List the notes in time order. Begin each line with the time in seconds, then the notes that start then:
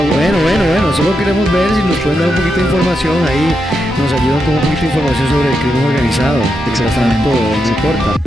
Already playing: C3 C4 E4 G4
0.10 E2 C3 G3 A3 C4 E4 G4, snare, open hi-hat
0.32 C2 G3 B3 C4 E4 G4, open hi-hat
0.55 C2 E3 G3 C4 E4 G4, kick, open hi-hat
0.76 F2 C4 D4 E4 G4, kick, open hi-hat
1.00 C2 C3 G3 C4 E4 G4, snare, open hi-hat
1.23 C2 C4 E4 G4, open hi-hat
1.46 C2 C3 G3 C4 E4 G4, kick, open hi-hat
1.68 C2 C4 E4 G4, kick, open hi-hat
1.90 C2 C3 G3 C4 E4 G4, snare, open hi-hat
2.14 G2 G3 C4 E4 G4, open hi-hat
2.36 C2 E3 G3 C4 E4 G4, kick, open hi-hat
2.59 C2 C4 E4 G4, kick, open hi-hat
2.79 C2 C3 G3 B3 C4 E4 G4, snare, open hi-hat
3.04 E2 C4 E4 G4, open hi-hat
3.23 C4
3.27 F1 F2 F3 C4 F4 A4, kick, open hi-hat
3.47 F1 C4 F4 A4, kick, open hi-hat
3.52 C4
3.70 A1 F3 A3 C4 F4, snare, open hi-hat
3.75 A4
3.92 F1 A3 B3 A4, open hi-hat
3.96 C4 F4
4.13 A3, open hi-hat
4.17 F1 F3 C4 F4 A4, kick
4.36 A1 C4, kick, open hi-hat
4.41 C4 F4 A4
4.58 F1 C4
4.63 F3 C4 F4 A4, snare, open hi-hat
4.85 D2 F4 A4, open hi-hat
4.89 C4
5.02 A#3
5.07 D#2 D#3 G3 A#3 D#4 G4, kick, open hi-hat
5.29 D#2 A#3 D#4 G4, kick, open hi-hat
5.53 D#2 D#3 G3 A#3 D#4 G4, snare, open hi-hat
5.75 A#2 D#4 G4, open hi-hat
5.79 A#3
5.97 D#2 D#3 G3 A#3 D#4 G4, kick, open hi-hat
6.20 D#2 D#4 G4, kick, open hi-hat
6.25 A#3
6.40 D#2 D#3 G3 A#3, snare, open hi-hat
6.45 A#3 D#4 G4
6.66 C2 A#3 D#4 G4, open hi-hat
6.86 C2 C3 C4, kick, open hi-hat
6.91 G3 C4 E4 G4
7.10 C2 C4 E4 G4, kick, open hi-hat
7.15 C4
7.32 E2 C3 G3 A3 C4, snare, open hi-hat
7.36 E4 G4
7.54 C2 G3 B3 G4, open hi-hat
7.58 C4 E4
7.77 C2 E3 G3 C4 E4 G4, kick, open hi-hat
8.00 F2 C4 D4 E4 G4, kick, open hi-hat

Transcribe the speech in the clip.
Bueno, bueno, bueno, solo queremos ver si nos pueden dar un poquito de información ahí, nos ayudan con un poquito de información sobre el crimen organizado. Mientras Exactamente, tanto, no importa.